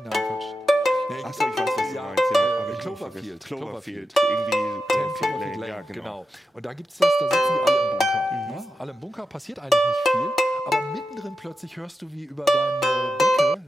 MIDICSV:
0, 0, Header, 1, 2, 480
1, 0, Start_track
1, 0, Tempo, 719424
1, 77, Time_signature, 4, 2, 24, 8
1, 1041, Tempo, 756620
1, 2001, Tempo, 715990
1, 3921, Tempo, 688073
1, 8241, Tempo, 728155
1, 9173, End_track
2, 0, Start_track
2, 0, Title_t, "Pipa"
2, 0, Program_c, 0, 105
2, 76, Note_on_c, 0, 45, 49
2, 97, Note_on_c, 0, 69, 70
2, 415, Note_off_c, 0, 69, 0
2, 456, Note_on_c, 0, 74, 73
2, 556, Note_off_c, 0, 74, 0
2, 570, Note_on_c, 0, 72, 75
2, 902, Note_off_c, 0, 72, 0
2, 936, Note_on_c, 0, 69, 59
2, 1042, Note_off_c, 0, 69, 0
2, 1048, Note_on_c, 0, 67, 61
2, 1109, Note_on_c, 0, 72, 45
2, 1112, Note_off_c, 0, 67, 0
2, 1158, Note_off_c, 0, 72, 0
2, 1181, Note_on_c, 0, 69, 56
2, 1395, Note_off_c, 0, 69, 0
2, 1430, Note_on_c, 0, 72, 61
2, 1524, Note_off_c, 0, 45, 0
2, 1531, Note_off_c, 0, 72, 0
2, 1539, Note_on_c, 0, 74, 57
2, 1867, Note_off_c, 0, 74, 0
2, 2731, Note_on_c, 0, 74, 78
2, 2952, Note_off_c, 0, 74, 0
2, 2971, Note_on_c, 0, 72, 75
2, 3190, Note_off_c, 0, 72, 0
2, 3223, Note_on_c, 0, 72, 74
2, 3437, Note_off_c, 0, 72, 0
2, 3447, Note_on_c, 0, 69, 56
2, 3778, Note_off_c, 0, 69, 0
2, 4677, Note_on_c, 0, 74, 64
2, 4877, Note_on_c, 0, 48, 52
2, 4887, Note_off_c, 0, 74, 0
2, 4893, Note_on_c, 0, 72, 78
2, 5114, Note_off_c, 0, 72, 0
2, 5129, Note_on_c, 0, 74, 75
2, 5353, Note_off_c, 0, 74, 0
2, 5363, Note_on_c, 0, 79, 87
2, 5700, Note_off_c, 0, 79, 0
2, 6316, Note_off_c, 0, 48, 0
2, 6558, Note_on_c, 0, 74, 83
2, 6783, Note_off_c, 0, 74, 0
2, 6794, Note_on_c, 0, 72, 90
2, 7012, Note_off_c, 0, 72, 0
2, 7021, Note_on_c, 0, 72, 90
2, 7253, Note_off_c, 0, 72, 0
2, 7256, Note_on_c, 0, 69, 68
2, 7600, Note_off_c, 0, 69, 0
2, 8467, Note_on_c, 0, 74, 80
2, 8692, Note_off_c, 0, 74, 0
2, 8696, Note_on_c, 0, 48, 43
2, 8700, Note_on_c, 0, 72, 74
2, 8931, Note_off_c, 0, 72, 0
2, 8945, Note_on_c, 0, 72, 71
2, 9063, Note_off_c, 0, 72, 0
2, 9068, Note_on_c, 0, 74, 57
2, 9173, Note_off_c, 0, 48, 0
2, 9173, Note_off_c, 0, 74, 0
2, 9173, End_track
0, 0, End_of_file